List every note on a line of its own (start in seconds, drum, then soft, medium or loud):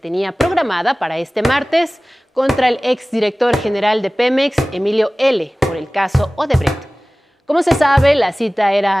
0.41 cajon slap loud
1.45 cajon slap loud
2.49 cajon slap loud
3.53 cajon slap loud
4.58 cajon slap loud
5.62 cajon slap loud
6.15 cajon bass loud
6.54 cajon bass medium
6.67 cajon slap loud
7.71 cajon slap loud
7.97 cajon bass loud